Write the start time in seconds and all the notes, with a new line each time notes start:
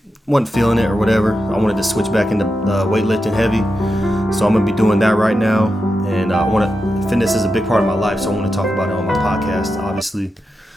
0.54 C2
0.77 G2
1.01 G3
1.26 E4
1.49 F4
1.72 E4
1.95 G3
2.17 E4
2.40 C4
2.63 G2
2.86 G3
3.10 E4
3.33 C2
3.57 G2
3.80 G3
4.03 F4
4.29 G4
4.56 F4
4.79 G3
5.05 F4
5.30 B3
5.56 G2
5.83 G3
6.11 F4
6.33 C2 G5
6.59 G2
6.83 G3
7.05 E4
7.26 F4 E5
7.53 E4
7.74 G3 D5
7.96 E4
8.20 C4
8.42 G2
8.64 G3 C5
8.87 E4
9.09 D2 B4
9.32 D3
9.55 G3
9.76 G4
9.98 A4 D5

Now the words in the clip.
wasn't feeling it or whatever. I wanted to switch back into uh, weightlifting heavy. So I'm gonna be doing that right now, and uh, I want to. Fitness is a big part of my life, so I want to talk about it on my podcast, obviously.